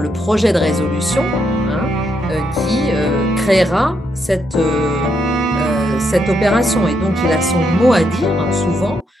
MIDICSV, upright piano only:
0, 0, Header, 1, 2, 480
1, 0, Start_track
1, 0, Key_signature, 0, "major"
1, 0, Tempo, 491521
1, 1311, Time_signature, 4, 2, 24, 8
1, 8794, End_track
2, 0, Start_track
2, 0, Title_t, "Upright piano"
2, 0, Program_c, 0, 0
2, 0, Control_c, 0, 64, 127
2, 0, Note_on_c, 0, 48, 51
2, 0, Note_on_c, 0, 55, 65
2, 0, Note_on_c, 0, 60, 59
2, 0, Note_on_c, 0, 65, 60
2, 0, Note_on_c, 0, 72, 74
2, 587, Note_off_c, 0, 55, 0
2, 587, Note_on_c, 0, 55, 60
2, 590, Note_off_c, 0, 60, 0
2, 590, Note_off_c, 0, 72, 0
2, 590, Note_on_c, 0, 60, 55
2, 590, Note_on_c, 0, 72, 62
2, 593, Note_off_c, 0, 65, 0
2, 593, Note_on_c, 0, 65, 57
2, 1108, Note_off_c, 0, 55, 0
2, 1110, Note_off_c, 0, 60, 0
2, 1110, Note_off_c, 0, 72, 0
2, 1111, Note_off_c, 0, 65, 0
2, 1296, Note_on_c, 0, 43, 56
2, 1297, Note_on_c, 0, 64, 59
2, 1298, Note_on_c, 0, 55, 64
2, 1300, Note_on_c, 0, 60, 56
2, 1300, Note_on_c, 0, 72, 69
2, 1323, Control_c, 0, 64, 0
2, 1330, Note_off_c, 0, 48, 0
2, 1493, Control_c, 0, 64, 127
2, 1984, Note_off_c, 0, 43, 0
2, 1996, Note_off_c, 0, 64, 0
2, 1997, Note_off_c, 0, 55, 0
2, 1998, Note_off_c, 0, 60, 0
2, 1998, Note_off_c, 0, 72, 0
2, 2503, Note_on_c, 0, 55, 63
2, 2504, Note_on_c, 0, 64, 62
2, 2504, Note_on_c, 0, 72, 71
2, 2506, Note_on_c, 0, 60, 58
2, 2957, Note_off_c, 0, 60, 0
2, 2958, Note_off_c, 0, 64, 0
2, 2970, Note_on_c, 0, 48, 45
2, 2972, Note_on_c, 0, 60, 53
2, 2972, Note_on_c, 0, 64, 53
2, 2973, Note_on_c, 0, 57, 59
2, 2975, Note_on_c, 0, 71, 67
2, 2987, Note_off_c, 0, 55, 0
2, 2987, Note_off_c, 0, 72, 0
2, 3001, Control_c, 0, 64, 0
2, 3194, Control_c, 0, 64, 127
2, 3661, Note_off_c, 0, 48, 0
2, 3749, Note_off_c, 0, 60, 0
2, 3749, Note_off_c, 0, 64, 0
2, 3750, Note_off_c, 0, 57, 0
2, 3750, Note_off_c, 0, 71, 0
2, 4427, Note_on_c, 0, 64, 55
2, 4431, Note_on_c, 0, 60, 64
2, 4433, Note_on_c, 0, 57, 70
2, 4433, Note_on_c, 0, 71, 65
2, 4900, Note_off_c, 0, 57, 0
2, 4902, Note_off_c, 0, 64, 0
2, 4911, Note_off_c, 0, 60, 0
2, 4911, Note_off_c, 0, 71, 0
2, 4914, Note_on_c, 0, 57, 58
2, 4916, Note_on_c, 0, 64, 58
2, 4917, Note_on_c, 0, 45, 44
2, 4919, Note_on_c, 0, 65, 50
2, 4922, Control_c, 0, 64, 0
2, 4922, Note_on_c, 0, 74, 60
2, 5110, Control_c, 0, 64, 127
2, 5594, Note_off_c, 0, 45, 0
2, 5680, Note_off_c, 0, 57, 0
2, 5681, Note_off_c, 0, 64, 0
2, 5682, Note_off_c, 0, 65, 0
2, 5684, Note_off_c, 0, 74, 0
2, 6346, Note_on_c, 0, 57, 68
2, 6347, Note_on_c, 0, 65, 57
2, 6350, Note_on_c, 0, 74, 80
2, 6352, Note_on_c, 0, 64, 62
2, 6867, Note_off_c, 0, 57, 0
2, 6868, Note_off_c, 0, 65, 0
2, 6870, Note_off_c, 0, 74, 0
2, 6871, Note_off_c, 0, 64, 0
2, 7074, Note_on_c, 0, 60, 62
2, 7075, Note_on_c, 0, 55, 64
2, 7077, Note_on_c, 0, 72, 75
2, 7080, Note_on_c, 0, 65, 63
2, 7082, Note_on_c, 0, 48, 57
2, 7083, Control_c, 0, 64, 0
2, 7282, Control_c, 0, 64, 127
2, 7757, Note_off_c, 0, 48, 0
2, 7764, Note_off_c, 0, 60, 0
2, 7765, Note_off_c, 0, 55, 0
2, 7766, Note_off_c, 0, 72, 0
2, 7768, Note_off_c, 0, 65, 0
2, 8025, Note_on_c, 0, 65, 63
2, 8027, Note_on_c, 0, 55, 61
2, 8027, Note_on_c, 0, 62, 57
2, 8028, Note_on_c, 0, 50, 54
2, 8030, Note_on_c, 0, 43, 50
2, 8030, Note_on_c, 0, 71, 78
2, 8042, Control_c, 0, 64, 0
2, 8220, Note_off_c, 0, 55, 0
2, 8220, Note_off_c, 0, 65, 0
2, 8221, Note_off_c, 0, 62, 0
2, 8222, Note_off_c, 0, 71, 0
2, 8225, Control_c, 0, 64, 127
2, 8265, Note_on_c, 0, 55, 66
2, 8267, Note_on_c, 0, 65, 53
2, 8270, Note_on_c, 0, 71, 69
2, 8271, Note_on_c, 0, 62, 61
2, 8710, Note_off_c, 0, 50, 0
2, 8711, Note_off_c, 0, 43, 0
2, 8787, Note_off_c, 0, 55, 0
2, 8788, Note_off_c, 0, 65, 0
2, 8789, Note_off_c, 0, 71, 0
2, 8790, Note_off_c, 0, 62, 0
2, 8794, End_track
0, 0, End_of_file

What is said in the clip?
le projet de résolution hein, qui créera cette, cette opération. Et donc, il a son mot à dire souvent